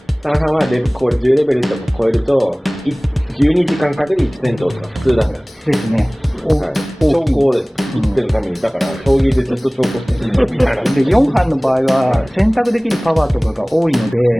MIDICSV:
0, 0, Header, 1, 2, 480
1, 0, Start_track
1, 0, Tempo, 512821
1, 1042, Time_signature, 4, 2, 24, 8
1, 13223, End_track
2, 0, Start_track
2, 0, Title_t, "Drums"
2, 84, Note_on_c, 9, 36, 94
2, 84, Note_on_c, 9, 42, 76
2, 178, Note_off_c, 9, 36, 0
2, 178, Note_off_c, 9, 42, 0
2, 215, Note_on_c, 9, 42, 54
2, 308, Note_off_c, 9, 42, 0
2, 324, Note_on_c, 9, 36, 102
2, 329, Note_on_c, 9, 42, 80
2, 417, Note_off_c, 9, 36, 0
2, 423, Note_off_c, 9, 42, 0
2, 447, Note_on_c, 9, 42, 45
2, 541, Note_off_c, 9, 42, 0
2, 568, Note_on_c, 9, 42, 88
2, 569, Note_on_c, 9, 38, 97
2, 662, Note_off_c, 9, 42, 0
2, 663, Note_off_c, 9, 38, 0
2, 692, Note_on_c, 9, 42, 57
2, 786, Note_off_c, 9, 42, 0
2, 802, Note_on_c, 9, 36, 89
2, 806, Note_on_c, 9, 46, 65
2, 895, Note_off_c, 9, 36, 0
2, 900, Note_off_c, 9, 46, 0
2, 929, Note_on_c, 9, 42, 51
2, 1023, Note_off_c, 9, 42, 0
2, 1042, Note_on_c, 9, 36, 112
2, 1045, Note_on_c, 9, 42, 92
2, 1135, Note_off_c, 9, 36, 0
2, 1139, Note_off_c, 9, 42, 0
2, 1170, Note_on_c, 9, 42, 51
2, 1264, Note_off_c, 9, 42, 0
2, 1283, Note_on_c, 9, 42, 70
2, 1376, Note_off_c, 9, 42, 0
2, 1416, Note_on_c, 9, 42, 52
2, 1509, Note_off_c, 9, 42, 0
2, 1522, Note_on_c, 9, 42, 97
2, 1528, Note_on_c, 9, 38, 118
2, 1616, Note_off_c, 9, 42, 0
2, 1622, Note_off_c, 9, 38, 0
2, 1650, Note_on_c, 9, 42, 51
2, 1744, Note_off_c, 9, 42, 0
2, 1760, Note_on_c, 9, 36, 92
2, 1760, Note_on_c, 9, 42, 66
2, 1853, Note_off_c, 9, 42, 0
2, 1854, Note_off_c, 9, 36, 0
2, 1890, Note_on_c, 9, 42, 44
2, 1984, Note_off_c, 9, 42, 0
2, 2001, Note_on_c, 9, 42, 76
2, 2003, Note_on_c, 9, 36, 96
2, 2094, Note_off_c, 9, 42, 0
2, 2096, Note_off_c, 9, 36, 0
2, 2135, Note_on_c, 9, 42, 54
2, 2228, Note_off_c, 9, 42, 0
2, 2248, Note_on_c, 9, 42, 81
2, 2342, Note_off_c, 9, 42, 0
2, 2367, Note_on_c, 9, 42, 46
2, 2460, Note_off_c, 9, 42, 0
2, 2485, Note_on_c, 9, 42, 81
2, 2486, Note_on_c, 9, 38, 106
2, 2579, Note_off_c, 9, 42, 0
2, 2580, Note_off_c, 9, 38, 0
2, 2610, Note_on_c, 9, 42, 57
2, 2704, Note_off_c, 9, 42, 0
2, 2723, Note_on_c, 9, 46, 60
2, 2817, Note_off_c, 9, 46, 0
2, 2845, Note_on_c, 9, 42, 48
2, 2847, Note_on_c, 9, 36, 85
2, 2938, Note_off_c, 9, 42, 0
2, 2940, Note_off_c, 9, 36, 0
2, 2959, Note_on_c, 9, 42, 92
2, 2960, Note_on_c, 9, 36, 117
2, 3053, Note_off_c, 9, 42, 0
2, 3054, Note_off_c, 9, 36, 0
2, 3089, Note_on_c, 9, 42, 48
2, 3182, Note_off_c, 9, 42, 0
2, 3199, Note_on_c, 9, 42, 76
2, 3201, Note_on_c, 9, 36, 92
2, 3293, Note_off_c, 9, 42, 0
2, 3295, Note_off_c, 9, 36, 0
2, 3334, Note_on_c, 9, 42, 50
2, 3427, Note_off_c, 9, 42, 0
2, 3441, Note_on_c, 9, 42, 99
2, 3447, Note_on_c, 9, 38, 122
2, 3535, Note_off_c, 9, 42, 0
2, 3541, Note_off_c, 9, 38, 0
2, 3570, Note_on_c, 9, 42, 50
2, 3664, Note_off_c, 9, 42, 0
2, 3679, Note_on_c, 9, 42, 68
2, 3773, Note_off_c, 9, 42, 0
2, 3811, Note_on_c, 9, 42, 46
2, 3904, Note_off_c, 9, 42, 0
2, 3922, Note_on_c, 9, 42, 77
2, 3923, Note_on_c, 9, 36, 105
2, 3928, Note_on_c, 9, 38, 48
2, 4015, Note_off_c, 9, 42, 0
2, 4016, Note_off_c, 9, 36, 0
2, 4022, Note_off_c, 9, 38, 0
2, 4053, Note_on_c, 9, 42, 61
2, 4146, Note_off_c, 9, 42, 0
2, 4161, Note_on_c, 9, 48, 71
2, 4166, Note_on_c, 9, 42, 80
2, 4255, Note_off_c, 9, 48, 0
2, 4259, Note_off_c, 9, 42, 0
2, 4283, Note_on_c, 9, 42, 46
2, 4287, Note_on_c, 9, 48, 58
2, 4377, Note_off_c, 9, 42, 0
2, 4381, Note_off_c, 9, 48, 0
2, 4399, Note_on_c, 9, 47, 69
2, 4403, Note_on_c, 9, 42, 88
2, 4493, Note_off_c, 9, 47, 0
2, 4497, Note_off_c, 9, 42, 0
2, 4529, Note_on_c, 9, 42, 55
2, 4622, Note_off_c, 9, 42, 0
2, 4640, Note_on_c, 9, 43, 94
2, 4642, Note_on_c, 9, 46, 65
2, 4733, Note_off_c, 9, 43, 0
2, 4735, Note_off_c, 9, 46, 0
2, 4765, Note_on_c, 9, 42, 51
2, 4767, Note_on_c, 9, 43, 90
2, 4858, Note_off_c, 9, 42, 0
2, 4861, Note_off_c, 9, 43, 0
2, 4880, Note_on_c, 9, 36, 118
2, 4880, Note_on_c, 9, 42, 98
2, 4882, Note_on_c, 9, 54, 56
2, 4973, Note_off_c, 9, 42, 0
2, 4974, Note_off_c, 9, 36, 0
2, 4976, Note_off_c, 9, 54, 0
2, 5009, Note_on_c, 9, 42, 53
2, 5102, Note_off_c, 9, 42, 0
2, 5118, Note_on_c, 9, 42, 77
2, 5126, Note_on_c, 9, 54, 52
2, 5212, Note_off_c, 9, 42, 0
2, 5220, Note_off_c, 9, 54, 0
2, 5253, Note_on_c, 9, 42, 50
2, 5346, Note_off_c, 9, 42, 0
2, 5361, Note_on_c, 9, 42, 103
2, 5364, Note_on_c, 9, 54, 78
2, 5367, Note_on_c, 9, 38, 114
2, 5455, Note_off_c, 9, 42, 0
2, 5457, Note_off_c, 9, 54, 0
2, 5461, Note_off_c, 9, 38, 0
2, 5488, Note_on_c, 9, 42, 60
2, 5581, Note_off_c, 9, 42, 0
2, 5599, Note_on_c, 9, 42, 76
2, 5600, Note_on_c, 9, 36, 94
2, 5605, Note_on_c, 9, 54, 34
2, 5692, Note_off_c, 9, 42, 0
2, 5694, Note_off_c, 9, 36, 0
2, 5698, Note_off_c, 9, 54, 0
2, 5729, Note_on_c, 9, 42, 46
2, 5823, Note_off_c, 9, 42, 0
2, 5841, Note_on_c, 9, 42, 77
2, 5844, Note_on_c, 9, 36, 101
2, 5847, Note_on_c, 9, 54, 37
2, 5935, Note_off_c, 9, 42, 0
2, 5937, Note_off_c, 9, 36, 0
2, 5940, Note_off_c, 9, 54, 0
2, 5973, Note_on_c, 9, 42, 58
2, 6066, Note_off_c, 9, 42, 0
2, 6081, Note_on_c, 9, 54, 57
2, 6084, Note_on_c, 9, 36, 103
2, 6086, Note_on_c, 9, 42, 88
2, 6175, Note_off_c, 9, 54, 0
2, 6177, Note_off_c, 9, 36, 0
2, 6180, Note_off_c, 9, 42, 0
2, 6206, Note_on_c, 9, 42, 44
2, 6300, Note_off_c, 9, 42, 0
2, 6316, Note_on_c, 9, 54, 90
2, 6325, Note_on_c, 9, 42, 87
2, 6326, Note_on_c, 9, 38, 112
2, 6410, Note_off_c, 9, 54, 0
2, 6419, Note_off_c, 9, 42, 0
2, 6420, Note_off_c, 9, 38, 0
2, 6453, Note_on_c, 9, 42, 59
2, 6546, Note_off_c, 9, 42, 0
2, 6563, Note_on_c, 9, 36, 86
2, 6564, Note_on_c, 9, 54, 56
2, 6566, Note_on_c, 9, 46, 66
2, 6656, Note_off_c, 9, 36, 0
2, 6657, Note_off_c, 9, 54, 0
2, 6659, Note_off_c, 9, 46, 0
2, 6688, Note_on_c, 9, 42, 53
2, 6781, Note_off_c, 9, 42, 0
2, 6803, Note_on_c, 9, 36, 115
2, 6804, Note_on_c, 9, 42, 102
2, 6804, Note_on_c, 9, 54, 56
2, 6896, Note_off_c, 9, 36, 0
2, 6897, Note_off_c, 9, 54, 0
2, 6898, Note_off_c, 9, 42, 0
2, 6933, Note_on_c, 9, 42, 58
2, 7026, Note_off_c, 9, 42, 0
2, 7043, Note_on_c, 9, 42, 69
2, 7049, Note_on_c, 9, 54, 50
2, 7136, Note_off_c, 9, 42, 0
2, 7142, Note_off_c, 9, 54, 0
2, 7175, Note_on_c, 9, 42, 53
2, 7268, Note_off_c, 9, 42, 0
2, 7281, Note_on_c, 9, 54, 89
2, 7282, Note_on_c, 9, 42, 97
2, 7288, Note_on_c, 9, 38, 126
2, 7375, Note_off_c, 9, 54, 0
2, 7376, Note_off_c, 9, 42, 0
2, 7382, Note_off_c, 9, 38, 0
2, 7410, Note_on_c, 9, 42, 57
2, 7504, Note_off_c, 9, 42, 0
2, 7520, Note_on_c, 9, 42, 74
2, 7522, Note_on_c, 9, 36, 100
2, 7524, Note_on_c, 9, 54, 32
2, 7614, Note_off_c, 9, 42, 0
2, 7615, Note_off_c, 9, 36, 0
2, 7617, Note_off_c, 9, 54, 0
2, 7650, Note_on_c, 9, 42, 45
2, 7743, Note_off_c, 9, 42, 0
2, 7762, Note_on_c, 9, 42, 75
2, 7764, Note_on_c, 9, 36, 113
2, 7768, Note_on_c, 9, 54, 35
2, 7855, Note_off_c, 9, 42, 0
2, 7857, Note_off_c, 9, 36, 0
2, 7861, Note_off_c, 9, 54, 0
2, 7891, Note_on_c, 9, 42, 55
2, 7985, Note_off_c, 9, 42, 0
2, 8004, Note_on_c, 9, 54, 59
2, 8007, Note_on_c, 9, 42, 83
2, 8098, Note_off_c, 9, 54, 0
2, 8101, Note_off_c, 9, 42, 0
2, 8125, Note_on_c, 9, 42, 47
2, 8218, Note_off_c, 9, 42, 0
2, 8242, Note_on_c, 9, 54, 92
2, 8245, Note_on_c, 9, 42, 90
2, 8246, Note_on_c, 9, 38, 117
2, 8336, Note_off_c, 9, 54, 0
2, 8338, Note_off_c, 9, 42, 0
2, 8339, Note_off_c, 9, 38, 0
2, 8370, Note_on_c, 9, 42, 54
2, 8463, Note_off_c, 9, 42, 0
2, 8482, Note_on_c, 9, 36, 94
2, 8483, Note_on_c, 9, 46, 73
2, 8487, Note_on_c, 9, 54, 54
2, 8575, Note_off_c, 9, 36, 0
2, 8577, Note_off_c, 9, 46, 0
2, 8580, Note_off_c, 9, 54, 0
2, 8604, Note_on_c, 9, 42, 49
2, 8608, Note_on_c, 9, 36, 100
2, 8698, Note_off_c, 9, 42, 0
2, 8702, Note_off_c, 9, 36, 0
2, 8720, Note_on_c, 9, 42, 102
2, 8721, Note_on_c, 9, 36, 116
2, 8726, Note_on_c, 9, 54, 53
2, 8813, Note_off_c, 9, 42, 0
2, 8815, Note_off_c, 9, 36, 0
2, 8819, Note_off_c, 9, 54, 0
2, 8850, Note_on_c, 9, 42, 51
2, 8943, Note_off_c, 9, 42, 0
2, 8958, Note_on_c, 9, 42, 69
2, 8970, Note_on_c, 9, 54, 53
2, 9052, Note_off_c, 9, 42, 0
2, 9064, Note_off_c, 9, 54, 0
2, 9094, Note_on_c, 9, 42, 53
2, 9187, Note_off_c, 9, 42, 0
2, 9200, Note_on_c, 9, 42, 103
2, 9206, Note_on_c, 9, 38, 125
2, 9208, Note_on_c, 9, 54, 90
2, 9293, Note_off_c, 9, 42, 0
2, 9299, Note_off_c, 9, 38, 0
2, 9301, Note_off_c, 9, 54, 0
2, 9328, Note_on_c, 9, 42, 49
2, 9421, Note_off_c, 9, 42, 0
2, 9437, Note_on_c, 9, 42, 76
2, 9441, Note_on_c, 9, 36, 97
2, 9445, Note_on_c, 9, 54, 30
2, 9530, Note_off_c, 9, 42, 0
2, 9534, Note_off_c, 9, 36, 0
2, 9538, Note_off_c, 9, 54, 0
2, 9569, Note_on_c, 9, 42, 51
2, 9663, Note_off_c, 9, 42, 0
2, 9679, Note_on_c, 9, 42, 77
2, 9683, Note_on_c, 9, 36, 115
2, 9773, Note_off_c, 9, 42, 0
2, 9777, Note_off_c, 9, 36, 0
2, 9811, Note_on_c, 9, 42, 60
2, 9905, Note_off_c, 9, 42, 0
2, 9923, Note_on_c, 9, 36, 99
2, 9923, Note_on_c, 9, 54, 56
2, 9925, Note_on_c, 9, 42, 84
2, 10017, Note_off_c, 9, 36, 0
2, 10017, Note_off_c, 9, 54, 0
2, 10018, Note_off_c, 9, 42, 0
2, 10045, Note_on_c, 9, 42, 48
2, 10138, Note_off_c, 9, 42, 0
2, 10161, Note_on_c, 9, 54, 94
2, 10163, Note_on_c, 9, 42, 92
2, 10164, Note_on_c, 9, 38, 109
2, 10254, Note_off_c, 9, 54, 0
2, 10257, Note_off_c, 9, 42, 0
2, 10258, Note_off_c, 9, 38, 0
2, 10292, Note_on_c, 9, 42, 61
2, 10386, Note_off_c, 9, 42, 0
2, 10401, Note_on_c, 9, 54, 57
2, 10402, Note_on_c, 9, 36, 92
2, 10403, Note_on_c, 9, 46, 68
2, 10495, Note_off_c, 9, 36, 0
2, 10495, Note_off_c, 9, 54, 0
2, 10497, Note_off_c, 9, 46, 0
2, 10526, Note_on_c, 9, 42, 48
2, 10619, Note_off_c, 9, 42, 0
2, 10641, Note_on_c, 9, 36, 125
2, 10641, Note_on_c, 9, 42, 93
2, 10643, Note_on_c, 9, 54, 57
2, 10735, Note_off_c, 9, 36, 0
2, 10735, Note_off_c, 9, 42, 0
2, 10736, Note_off_c, 9, 54, 0
2, 10768, Note_on_c, 9, 42, 49
2, 10862, Note_off_c, 9, 42, 0
2, 10879, Note_on_c, 9, 42, 75
2, 10883, Note_on_c, 9, 54, 55
2, 10973, Note_off_c, 9, 42, 0
2, 10977, Note_off_c, 9, 54, 0
2, 11012, Note_on_c, 9, 42, 50
2, 11106, Note_off_c, 9, 42, 0
2, 11117, Note_on_c, 9, 54, 83
2, 11119, Note_on_c, 9, 42, 104
2, 11125, Note_on_c, 9, 38, 108
2, 11210, Note_off_c, 9, 54, 0
2, 11213, Note_off_c, 9, 42, 0
2, 11219, Note_off_c, 9, 38, 0
2, 11247, Note_on_c, 9, 42, 56
2, 11341, Note_off_c, 9, 42, 0
2, 11358, Note_on_c, 9, 42, 72
2, 11361, Note_on_c, 9, 36, 97
2, 11452, Note_off_c, 9, 42, 0
2, 11454, Note_off_c, 9, 36, 0
2, 11488, Note_on_c, 9, 42, 53
2, 11582, Note_off_c, 9, 42, 0
2, 11598, Note_on_c, 9, 42, 78
2, 11603, Note_on_c, 9, 36, 113
2, 11604, Note_on_c, 9, 54, 34
2, 11692, Note_off_c, 9, 42, 0
2, 11696, Note_off_c, 9, 36, 0
2, 11698, Note_off_c, 9, 54, 0
2, 11731, Note_on_c, 9, 42, 63
2, 11824, Note_off_c, 9, 42, 0
2, 11839, Note_on_c, 9, 54, 53
2, 11846, Note_on_c, 9, 42, 77
2, 11933, Note_off_c, 9, 54, 0
2, 11939, Note_off_c, 9, 42, 0
2, 11964, Note_on_c, 9, 42, 49
2, 12057, Note_off_c, 9, 42, 0
2, 12077, Note_on_c, 9, 54, 96
2, 12084, Note_on_c, 9, 42, 93
2, 12085, Note_on_c, 9, 38, 105
2, 12170, Note_off_c, 9, 54, 0
2, 12178, Note_off_c, 9, 42, 0
2, 12179, Note_off_c, 9, 38, 0
2, 12210, Note_on_c, 9, 42, 61
2, 12304, Note_off_c, 9, 42, 0
2, 12320, Note_on_c, 9, 54, 57
2, 12321, Note_on_c, 9, 36, 88
2, 12323, Note_on_c, 9, 46, 71
2, 12414, Note_off_c, 9, 54, 0
2, 12415, Note_off_c, 9, 36, 0
2, 12416, Note_off_c, 9, 46, 0
2, 12446, Note_on_c, 9, 42, 48
2, 12448, Note_on_c, 9, 36, 96
2, 12540, Note_off_c, 9, 42, 0
2, 12541, Note_off_c, 9, 36, 0
2, 12557, Note_on_c, 9, 54, 55
2, 12561, Note_on_c, 9, 36, 113
2, 12561, Note_on_c, 9, 42, 89
2, 12651, Note_off_c, 9, 54, 0
2, 12655, Note_off_c, 9, 36, 0
2, 12655, Note_off_c, 9, 42, 0
2, 12690, Note_on_c, 9, 42, 55
2, 12784, Note_off_c, 9, 42, 0
2, 12801, Note_on_c, 9, 42, 75
2, 12804, Note_on_c, 9, 54, 46
2, 12894, Note_off_c, 9, 42, 0
2, 12898, Note_off_c, 9, 54, 0
2, 12936, Note_on_c, 9, 42, 52
2, 13029, Note_off_c, 9, 42, 0
2, 13042, Note_on_c, 9, 42, 91
2, 13042, Note_on_c, 9, 54, 93
2, 13048, Note_on_c, 9, 38, 123
2, 13135, Note_off_c, 9, 42, 0
2, 13135, Note_off_c, 9, 54, 0
2, 13141, Note_off_c, 9, 38, 0
2, 13170, Note_on_c, 9, 42, 52
2, 13223, Note_off_c, 9, 42, 0
2, 13223, End_track
0, 0, End_of_file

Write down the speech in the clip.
田中さんはレベこれ10レベルとか超えると、い 12時間かけて1戦闘とか普通だから。ですね。おはい、大兆候です。1点のために、だから、将棋でずっと兆候してるみたいな。で4班の場合は選択できるパワーとかが多いので